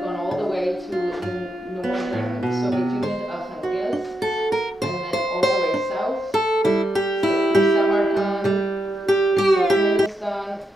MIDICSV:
0, 0, Header, 1, 2, 480
1, 0, Start_track
1, 0, Tempo, 604230
1, 2405, Time_signature, 12, 3, 24, 8
1, 7991, End_track
2, 0, Start_track
2, 0, Title_t, "Steel-string acoustic guitar"
2, 0, Program_c, 0, 25
2, 0, Note_on_c, 0, 62, 43
2, 0, Note_on_c, 0, 65, 82
2, 248, Note_on_c, 0, 50, 69
2, 678, Note_off_c, 0, 50, 0
2, 720, Note_off_c, 0, 65, 0
2, 732, Note_on_c, 0, 65, 44
2, 966, Note_off_c, 0, 65, 0
2, 971, Note_on_c, 0, 43, 76
2, 975, Note_on_c, 0, 65, 51
2, 1399, Note_off_c, 0, 43, 0
2, 1455, Note_off_c, 0, 62, 0
2, 1458, Note_on_c, 0, 59, 46
2, 1690, Note_on_c, 0, 45, 56
2, 1924, Note_off_c, 0, 45, 0
2, 1927, Note_on_c, 0, 47, 58
2, 2157, Note_off_c, 0, 47, 0
2, 2161, Note_on_c, 0, 48, 62
2, 2381, Note_off_c, 0, 65, 0
2, 2383, Note_off_c, 0, 59, 0
2, 2403, Note_off_c, 0, 48, 0
2, 2403, Note_on_c, 0, 50, 73
2, 2408, Note_on_c, 0, 72, 49
2, 2836, Note_off_c, 0, 50, 0
2, 2886, Note_on_c, 0, 66, 42
2, 3120, Note_on_c, 0, 62, 60
2, 3348, Note_off_c, 0, 72, 0
2, 3351, Note_on_c, 0, 69, 89
2, 3554, Note_off_c, 0, 62, 0
2, 3587, Note_off_c, 0, 69, 0
2, 3591, Note_on_c, 0, 70, 69
2, 3718, Note_off_c, 0, 70, 0
2, 3827, Note_on_c, 0, 72, 95
2, 3840, Note_on_c, 0, 50, 73
2, 4067, Note_off_c, 0, 72, 0
2, 4077, Note_on_c, 0, 72, 88
2, 4274, Note_off_c, 0, 50, 0
2, 4303, Note_off_c, 0, 72, 0
2, 4312, Note_on_c, 0, 72, 93
2, 4558, Note_on_c, 0, 62, 59
2, 4993, Note_off_c, 0, 62, 0
2, 5032, Note_off_c, 0, 72, 0
2, 5036, Note_on_c, 0, 69, 90
2, 5256, Note_off_c, 0, 66, 0
2, 5277, Note_off_c, 0, 69, 0
2, 5278, Note_on_c, 0, 48, 67
2, 5281, Note_on_c, 0, 64, 82
2, 5285, Note_on_c, 0, 55, 51
2, 5406, Note_off_c, 0, 64, 0
2, 5524, Note_on_c, 0, 67, 91
2, 5713, Note_off_c, 0, 48, 0
2, 5744, Note_on_c, 0, 64, 85
2, 5985, Note_off_c, 0, 67, 0
2, 5994, Note_on_c, 0, 67, 89
2, 5998, Note_off_c, 0, 55, 0
2, 6001, Note_on_c, 0, 55, 62
2, 6435, Note_off_c, 0, 55, 0
2, 6475, Note_off_c, 0, 64, 0
2, 6487, Note_on_c, 0, 55, 48
2, 6706, Note_on_c, 0, 48, 73
2, 6710, Note_off_c, 0, 55, 0
2, 6713, Note_on_c, 0, 55, 56
2, 7148, Note_off_c, 0, 48, 0
2, 7200, Note_off_c, 0, 67, 0
2, 7216, Note_on_c, 0, 67, 93
2, 7437, Note_off_c, 0, 55, 0
2, 7440, Note_on_c, 0, 55, 60
2, 7454, Note_on_c, 0, 66, 101
2, 7637, Note_off_c, 0, 66, 0
2, 7637, Note_on_c, 0, 65, 101
2, 7691, Note_off_c, 0, 67, 0
2, 7705, Note_on_c, 0, 67, 103
2, 7756, Note_off_c, 0, 65, 0
2, 7756, Note_on_c, 0, 64, 101
2, 7875, Note_off_c, 0, 55, 0
2, 7925, Note_off_c, 0, 67, 0
2, 7935, Note_on_c, 0, 67, 93
2, 7991, Note_off_c, 0, 64, 0
2, 7991, Note_off_c, 0, 67, 0
2, 7991, End_track
0, 0, End_of_file